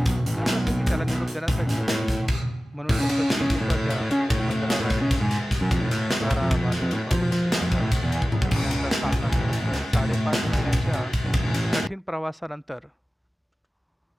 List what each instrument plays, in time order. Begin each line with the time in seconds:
0.06 picked electric bass B1, kick, closed hi-hat
0.26 picked electric bass A1, closed hi-hat
0.37 picked electric bass A1
0.46 picked electric bass B1, snare, closed hi-hat
0.67 kick, closed hi-hat
0.86 kick, closed hi-hat
1.07 picked electric bass B1, snare, closed hi-hat
1.28 closed hi-hat
1.48 picked electric bass A1, kick, closed hi-hat
1.67 picked electric bass A1, snare, closed hi-hat
1.78 picked electric bass A2
1.88 picked electric bass A2, snare, closed hi-hat
2.08 kick, snare, closed hi-hat
2.28 kick, crash
2.89 picked electric bass A2, kick, crash
3.00 picked electric bass C#3
3.09 picked electric bass C#3, ride
3.30 snare, ride
3.41 picked electric bass C#3
3.50 kick, snare, ride
3.61 picked electric bass A2
3.70 kick, ride
3.90 ride
4.01 picked electric bass A2
4.11 picked electric bass C#3, ride
4.30 picked electric bass A2, kick, ride
4.40 picked electric bass A2
4.50 picked electric bass A2, ride
4.70 snare, ride
4.80 picked electric bass A2
4.90 kick, snare, ride
5.01 picked electric bass C#3
5.11 kick, snare, ride
5.20 picked electric bass G#2
5.31 snare, ride
5.51 kick, snare, ride
5.61 picked electric bass F#2
5.71 picked electric bass F2, kick, ride
5.81 picked electric bass A2
5.91 picked electric bass A2, snare, ride
6.10 snare, ride
6.21 picked electric bass A2
6.30 kick, ride
6.41 picked electric bass F2
6.51 kick, ride
6.72 snare, ride
6.82 picked electric bass F2
6.91 picked electric bass A2, ride
7.11 picked electric bass F3, kick, ride
7.22 picked electric bass F3
7.32 picked electric bass F3, snare, ride
7.52 snare, ride
7.61 picked electric bass F2
7.72 kick, ride
7.81 picked electric bass A2
7.92 kick, snare, ride
8.03 picked electric bass E2
8.12 ride
8.22 kick
8.32 mid tom
8.41 picked electric bass B1, kick
8.51 picked electric bass A1, kick, crash
8.63 picked electric bass C#2
8.71 picked electric bass C#2, ride
8.91 snare, ride
9.03 picked electric bass C#2
9.13 kick, ride
9.22 picked electric bass A1
9.33 kick, ride
9.53 ride
9.62 picked electric bass A1
9.71 picked electric bass C#2, snare, ride
9.93 picked electric bass A2, kick, ride
10.01 picked electric bass A2
10.12 picked electric bass A2, ride
10.33 snare, ride
10.44 picked electric bass A1
10.53 kick, snare, ride
10.64 picked electric bass C#2
10.73 kick, snare, ride
10.83 picked electric bass G#1
10.93 ride
11.13 kick, ride
11.24 picked electric bass F#1
11.34 picked electric bass F1, kick, ride
11.43 picked electric bass A1
11.54 picked electric bass A1, snare, ride
11.73 snare, ride
11.84 picked electric bass A1